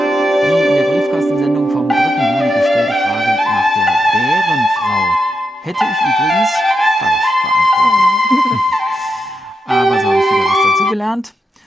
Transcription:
Already playing: hammered dulcimer C4 F4 G4, erhu D5
0.06 hammered dulcimer D4
0.12 hammered dulcimer D4
0.19 hammered dulcimer D4
0.28 hammered dulcimer D4
0.35 hammered dulcimer D4
0.46 hammered dulcimer D4
0.51 hammered dulcimer D4
0.58 hammered dulcimer D4
0.65 hammered dulcimer D4
0.73 hammered dulcimer D4
0.81 hammered dulcimer D4
0.89 hammered dulcimer D4
0.97 hammered dulcimer D4
1.04 hammered dulcimer D4
1.12 hammered dulcimer D4
1.20 hammered dulcimer D4
1.90 erhu G5, dizi A5, high woodblock
1.96 dizi G5
2.19 erhu F5
2.35 erhu F5, dizi F5
2.41 dizi D5, erhu D5
2.65 erhu F5
2.89 dizi G5, erhu G5
3.14 dizi G5, erhu G5
3.38 erhu A5, dizi A5
3.46 dizi C6
3.53 dizi G#5
3.64 dizi A5
3.87 high woodblock
4.76 dizi D6
4.83 dizi C6
5.75 dizi A5, erhu C6
5.81 erhu A5, high woodblock
6.06 erhu G5
6.30 erhu F5
6.55 erhu G5 A5
6.63 dizi G5
6.68 erhu G5 C6
6.75 dizi A5
6.80 erhu A5
7.02 erhu A5
7.24 dizi C6, erhu C6
7.73 high woodblock
8.73 dizi A5
8.80 dizi G5
8.87 dizi A5
9.70 hammered dulcimer G4, erhu G5, dizi A5, high woodblock
9.76 dizi G5
9.80 hammered dulcimer G4
9.86 hammered dulcimer G4
9.93 hammered dulcimer G4, erhu A5
10.01 hammered dulcimer G4
10.10 hammered dulcimer G4
10.15 hammered dulcimer G4, erhu C6
10.24 hammered dulcimer G4
10.30 hammered dulcimer G4
10.38 hammered dulcimer G4
10.42 hammered dulcimer G4, erhu D6
10.47 dizi D6
10.51 hammered dulcimer G4
10.61 hammered dulcimer G4
10.68 hammered dulcimer G4
10.74 hammered dulcimer G4
10.83 hammered dulcimer G4
10.87 hammered dulcimer G4, erhu C6

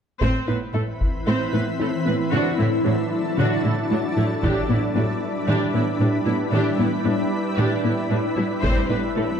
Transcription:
0.21 cello section A2, ambient pad E3 C4 E4 B4, synth arpeggio sound A3, viola section C4 C5, taiko
0.48 cello section A2, viola section B3 B4, synth arpeggio sound E4
0.74 cello section A2, viola section A3 A4, synth arpeggio sound E4
1.01 taiko
1.27 cello section A2, synth arpeggio sound A3, viola section C4 C5
1.53 cello section A2, viola section B3 B4, synth arpeggio sound E4
1.80 cello section A2, viola section A3 A4, synth arpeggio sound E4
2.06 cello section A2, viola section B3 B4, synth arpeggio sound C4
2.32 cello section A2, synth arpeggio sound D3, ambient pad F#3 D4 A4, viola section D4 F#4
2.58 cello section A2, synth arpeggio sound A3, viola section A3 E4
2.85 cello section A2, viola section F#3 D4, synth arpeggio sound A3
3.38 cello section A2, synth arpeggio sound D3, viola section D4 F#4
3.65 cello section A2, synth arpeggio sound A3, viola section A3 E4
3.91 cello section A2, viola section F#3 D4, synth arpeggio sound A3
4.17 cello section A2, synth arpeggio sound F#3, viola section A3 E4
4.43 cello section A2, synth arpeggio sound E3, ambient pad G3 E4 B4, viola section D4 G4, taiko
4.69 cello section A2, synth arpeggio sound B3, viola section B3 E4
4.96 cello section A2, viola section G3 D4, synth arpeggio sound B3
5.48 cello section A2, synth arpeggio sound E3, viola section D4 G4
5.74 cello section A2, synth arpeggio sound B3, viola section B3 E4
6.00 cello section A2, viola section G3 D4, synth arpeggio sound B3
6.26 cello section A2, synth arpeggio sound G3, viola section B3 E4
6.52 cello section A2, synth arpeggio sound E3, viola section D4 G4
6.78 cello section A2, viola section B3 E4, synth arpeggio sound B3
7.05 cello section A2, viola section G3 D4, synth arpeggio sound B3
7.57 cello section A2, synth arpeggio sound E3, viola section D4 G4
7.84 cello section A2, viola section B3 E4, synth arpeggio sound B3
8.11 cello section A2, viola section G3 D4, synth arpeggio sound B3
8.36 cello section A2, synth arpeggio sound G3, viola section B3 E4
8.63 cello section A2, ambient pad E3 C4, synth arpeggio sound A3, viola section C4 C5, taiko
8.89 cello section A2, viola section B3 B4, synth arpeggio sound E4
9.16 cello section A2, viola section A3 A4, synth arpeggio sound E4

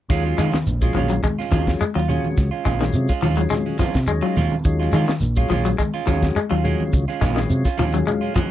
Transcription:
0.09 fingered electric bass D#2, tonewheel organ F#3 G#3 C#4 F4, clean electric guitar F#3 G#3 C#4 F4, kick, closed hi-hat, shekere
0.25 clean electric guitar G#3 C#4 F4
0.38 fingered electric bass D#3, clean electric guitar F#3 G#3 C#4 F4, snare, closed hi-hat, high conga, shekere
0.53 clean electric guitar D#3, muted fingered electric bass stroke, snare, high conga, shekere
0.66 fingered electric bass A#1, closed hi-hat, low conga, shekere
0.81 tonewheel organ F#3 G#3 C#4 F4, clean electric guitar G#3 C#4 F4, kick, shekere
0.95 fingered electric bass A#1, clean electric guitar F3 F#3 G#3 C#4 F4, closed hi-hat, high conga, low conga, shekere
1.10 clean electric guitar F#3, closed hi-hat, shekere
1.23 clean electric guitar G#3, kick, closed hi-hat, high conga, low conga, shekere
1.39 clean electric guitar G#3 C#4 F4, snare
1.51 fingered electric bass D#2, clean electric guitar F3 F#3 G#3 C#4 F4, tonewheel organ F#3 G#3 C#4 F4, kick, closed hi-hat, high conga, shekere
1.67 kick, snare, shekere
1.81 clean electric guitar G#3, muted fingered electric bass stroke, closed hi-hat, shekere
1.95 fingered electric bass D#2, clean electric guitar F#3 F4, muted clean electric guitar stroke, snare
2.08 clean electric guitar F#3 C#4 F4, tonewheel organ F#3 G#3 C#4 F#4, closed hi-hat, low conga, shekere
2.24 closed hi-hat, high conga
2.37 fingered electric bass C#2, kick, snare, closed hi-hat, shekere
2.51 clean electric guitar G#3 C#4 F4
2.65 fingered electric bass A#1, clean electric guitar G#3 C#4 F4, kick, closed hi-hat, high conga, shekere
2.80 clean electric guitar D#3, tonewheel organ F#3 G#3 C#4 F4, snare, shekere
2.93 fingered electric bass C3, closed hi-hat, shekere
3.08 clean electric guitar G#3 C#4 F4, kick, shekere
3.22 fingered electric bass D#2, clean electric guitar F3 F#3 G#3 C#4 F4, open hi-hat, high conga, low conga, shekere
3.36 tonewheel organ F#3 G#3 C#4 F4, clean electric guitar F#3, closed hi-hat, shekere
3.50 clean electric guitar G#3, snare, closed hi-hat, high conga, low conga, shekere
3.66 clean electric guitar G#3 C#4
3.79 clean electric guitar F3 F#3 G#3 C#4 F4, kick, snare, closed hi-hat, high conga, shekere
3.94 fingered electric bass C3, kick, snare, closed hi-hat, shekere
4.07 fingered electric bass D#2, tonewheel organ F#3 G#3 C#4 D#4, clean electric guitar G#3, closed hi-hat, shekere
4.22 clean electric guitar F#3 G#3 C#4 F4
4.36 fingered electric bass D#2, clean electric guitar F#3 G#3 C#4 F4, snare, open hi-hat, high conga, low conga, shekere
4.52 closed hi-hat, high conga
4.64 fingered electric bass D#2, tonewheel organ F#3 G#3 C#4 F4, kick, closed hi-hat, shekere
4.79 clean electric guitar G#3 C#4 F4, snare
4.92 fingered electric bass D#3, clean electric guitar F#3 G#3 C#4 F4, snare, closed hi-hat, high conga, shekere
5.07 clean electric guitar D#3, muted fingered electric bass stroke, snare, shekere
5.20 fingered electric bass A#1, closed hi-hat, shekere
5.36 tonewheel organ F#3 G#3 C#4 F4, clean electric guitar G#3 C#4 F4, kick, shekere
5.49 fingered electric bass A#1, clean electric guitar F3 F#3 G#3 C#4 F4, closed hi-hat, high conga, low conga, shekere
5.65 clean electric guitar F#3, closed hi-hat, shekere
5.78 clean electric guitar G#3, kick, closed hi-hat, high conga, shekere
5.94 clean electric guitar G#3 C#4 F4
6.05 fingered electric bass D#2, clean electric guitar F3 G#3 C#4 F4, tonewheel organ F#3 G#3 C#4 F#4, muted clean electric guitar stroke, kick, closed hi-hat, high conga, shekere
6.23 kick, snare, shekere
6.36 clean electric guitar G#3, muted fingered electric bass stroke, closed hi-hat, shekere
6.50 fingered electric bass D#2, clean electric guitar F#3 G#3 C#4 F4
6.64 tonewheel organ F#3 G#3 C#4 F4, clean electric guitar F#3 G#3 C#4, closed hi-hat, low conga, shekere
6.80 closed hi-hat, high conga
6.93 fingered electric bass C#2, kick, closed hi-hat, shekere
7.08 clean electric guitar G#3 C#4 F4, snare
7.21 fingered electric bass A#1, clean electric guitar F#3 G#3 C#4 F4, kick, snare, closed hi-hat, high conga, shekere
7.35 clean electric guitar D#3, tonewheel organ F#3 G#3 C#4 F4, snare, shekere
7.50 fingered electric bass C3, closed hi-hat, shekere
7.65 clean electric guitar C#4 F4, muted clean electric guitar stroke, kick, snare, shekere
7.77 fingered electric bass D#2, clean electric guitar F3 F#3 G#3 C#4 F4, tonewheel organ G#5, open hi-hat, high conga, low conga, shekere
7.93 tonewheel organ F#3 G#3 C#4 F4, clean electric guitar F#3, closed hi-hat, shekere
8.07 clean electric guitar G#3, tonewheel organ F5, closed hi-hat, low conga, shekere
8.21 clean electric guitar G#3 C#4 F4
8.35 clean electric guitar F3 F#3 G#3 C#4, tonewheel organ F#5, muted clean electric guitar stroke, kick, snare, closed hi-hat, high conga, shekere

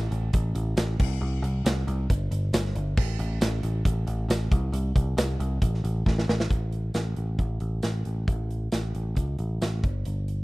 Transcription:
0.11 picked electric bass A1, closed hi-hat
0.33 picked electric bass A1, kick, closed hi-hat
0.55 picked electric bass A1, closed hi-hat
0.77 picked electric bass A1, snare, closed hi-hat, tambourine
1.00 picked electric bass C2, kick, crash
1.21 picked electric bass C2
1.42 picked electric bass C2, closed hi-hat
1.65 picked electric bass C2, snare, closed hi-hat, tambourine
1.87 picked electric bass C2, closed hi-hat
2.10 picked electric bass G1, kick, closed hi-hat
2.31 picked electric bass G1, closed hi-hat
2.53 picked electric bass G1, snare, closed hi-hat, tambourine
2.66 snare
2.75 picked electric bass G1, closed hi-hat
2.97 picked electric bass A1, kick, crash
3.19 picked electric bass A1, closed hi-hat
3.41 picked electric bass A1, snare, closed hi-hat, tambourine
3.63 picked electric bass A1, closed hi-hat
3.85 picked electric bass A1, kick, closed hi-hat
4.07 picked electric bass A1, closed hi-hat
4.28 picked electric bass A1, snare, closed hi-hat, tambourine
4.51 picked electric bass C2, kick, closed hi-hat
4.72 picked electric bass C2, closed hi-hat
4.95 picked electric bass C2, kick, closed hi-hat
5.17 picked electric bass C2, snare, closed hi-hat, tambourine
5.40 picked electric bass C2, closed hi-hat
5.62 picked electric bass A1, kick, closed hi-hat
5.74 snare
5.84 picked electric bass A1, closed hi-hat
6.06 picked electric bass A1, kick, snare
6.18 snare
6.28 picked electric bass A1, snare
6.40 snare
6.50 picked electric bass A1, kick, closed hi-hat
6.72 closed hi-hat
6.94 picked electric bass A1, snare, closed hi-hat, tambourine
7.17 picked electric bass A1, closed hi-hat
7.39 picked electric bass A1, kick, closed hi-hat
7.60 picked electric bass A1, closed hi-hat
7.83 picked electric bass A1, snare, closed hi-hat, tambourine
8.05 picked electric bass A1, closed hi-hat
8.28 picked electric bass A1, kick, closed hi-hat
8.51 closed hi-hat
8.72 picked electric bass A1, snare, closed hi-hat, tambourine
8.95 picked electric bass A1, closed hi-hat
9.16 picked electric bass C#2, kick, closed hi-hat
9.39 picked electric bass A1, closed hi-hat
9.61 picked electric bass A1, snare, closed hi-hat, tambourine
9.84 picked electric bass G1, kick, closed hi-hat
10.05 picked electric bass G1, closed hi-hat
10.28 closed hi-hat

